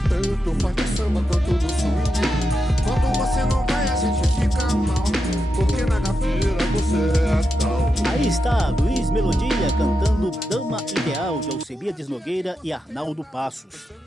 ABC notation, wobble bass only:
X:1
M:4/4
L:1/16
Q:1/4=165
K:Ebm
V:1 name="Wobble bass" clef=bass
E,,,8- E,,,2 D,,6- | D,,8 B,,,4- B,,, z E,,,2 | E,,,8- E,,,2 D,,6- | D,,8 B,,,6- B,,, F,,, |
E,,,8- E,,,2 D,,6- | D,,8 B,,,4- B,,, z E,,,2 | E,,,8- E,,,2 D,,6 | z16 |]